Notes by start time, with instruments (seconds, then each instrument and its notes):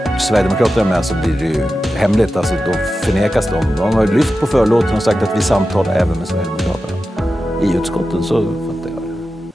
Already playing: analog synth pad C#3 F#4
0.06 fm bass B1, grand piano B3 C#4 F#4, analog synth pad C#4, analog polysynth F#5, shakuhachi F#5, kick, closed hi-hat
0.21 closed hi-hat
0.35 fm bass B1, grand piano B3 C#4 F#4, closed hi-hat
0.50 analog polysynth E5, closed hi-hat
0.65 fm bass B1, kick, snare, closed hi-hat
0.80 analog polysynth E5, closed hi-hat
0.95 fm bass B1, closed hi-hat
1.10 fm bass B1, analog polysynth F#5, closed hi-hat
1.24 fm bass B1, kick, closed hi-hat
1.39 closed hi-hat
1.54 fm bass B1, analog polysynth C#5, closed hi-hat
1.69 closed hi-hat
1.84 fm bass B1, kick, snare, closed hi-hat
1.99 closed hi-hat
2.13 fm bass B1, closed hi-hat
2.28 closed hi-hat
2.43 fm bass F#1, analog synth pad F#3 A3 G#5, grand piano A3 C#4 F#4, shakuhachi C#5, analog polysynth F#5, kick, closed hi-hat
2.58 closed hi-hat
2.73 fm bass F#1, grand piano A3 C#4 E4, closed hi-hat
2.88 analog polysynth E5, closed hi-hat
3.03 fm bass F#1, shakuhachi B4, kick, snare, closed hi-hat
3.17 analog polysynth E5, closed hi-hat
3.32 fm bass F#1, closed hi-hat
3.47 fm bass F#1, analog polysynth F#5, closed hi-hat
3.62 fm bass F#1, shakuhachi A4 B4, kick, closed hi-hat
3.77 analog polysynth C#5, closed hi-hat
3.92 fm bass F#1, closed hi-hat
4.07 analog polysynth B4, closed hi-hat
4.21 fm bass F#1, kick, snare, closed hi-hat
4.37 closed hi-hat
4.51 fm bass F#1, closed hi-hat
4.66 closed hi-hat
4.81 fm bass F#2, grand piano A3 C#4 F#4, analog synth pad A4, analog polysynth F#5, kick, closed hi-hat
4.96 closed hi-hat
5.11 fm bass F#2, grand piano A3 C#4 F#4, closed hi-hat
5.25 analog polysynth E5, closed hi-hat
5.40 fm bass F#2, kick, snare, closed hi-hat
5.55 analog polysynth E5, closed hi-hat
5.70 fm bass F#2, closed hi-hat
5.85 fm bass F#2, analog polysynth F#5, closed hi-hat
6.00 fm bass F#2, kick, closed hi-hat
6.15 closed hi-hat
6.29 fm bass F#2, analog polysynth C#5, closed hi-hat
6.45 closed hi-hat
6.59 fm bass F#2, kick, snare, closed hi-hat
6.74 closed hi-hat
6.89 fm bass F#2, closed hi-hat
7.04 closed hi-hat
7.16 fm bass E1, analog synth pad E3 B3 G#4, grand piano G#3 B3 E4, shakuhachi E4, analog polysynth B4, kick